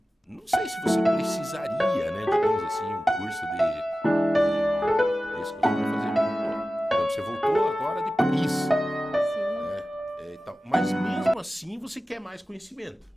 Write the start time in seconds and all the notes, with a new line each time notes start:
0.53 F#5
0.86 F#3 A3 E4
1.05 E5
1.80 C#5
2.27 G4
2.32 G#4
2.43 A4
3.07 F#5
3.59 E5
4.04 E3 G#3 D4
4.35 D5
4.82 G#4
4.88 A4
4.99 B4
5.63 A2 G#3 C#4 F#5
6.16 E5
6.91 C#5
7.43 G#4
7.55 A4
8.19 D3 F#3 C4 F#5
8.71 D#5
9.14 D5
10.74 G2 F#3 B3 F#5
11.26 E5